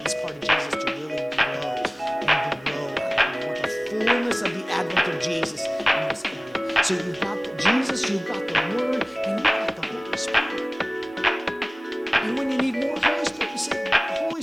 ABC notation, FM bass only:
X:1
M:4/4
L:1/16
Q:"Swing 16ths" 1/4=134
K:C#m
V:1 name="FM bass" clef=bass
C,,3 C,, z2 C,, z4 z G,,, G,,,3 | C,,3 C,, z2 C,, z G,,,6 z2 | C,,3 C,, z2 C,, z4 z G,,, G,,,3 | C,,3 C,, z2 C,, z G,,,2 C,,4 B,,, F,,, |
B,,,3 B,,, z2 B,,, z4 z F,,, F,,,3 | B,,,3 B,,, z2 B,,, z F,,,6 z2 | B,,,3 B,,, z2 B,,, z4 z F,,, F,,,3 | B,,,3 B,,, z2 B,,, z8 z |]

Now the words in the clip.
this part of Jesus to really glow and grow out of me. I want the fullness of the advent of Jesus in this area. So you've got the Jesus, you've got the Word, and you've got the Holy Spirit. And when you need more Holy Spirit, you say, Holy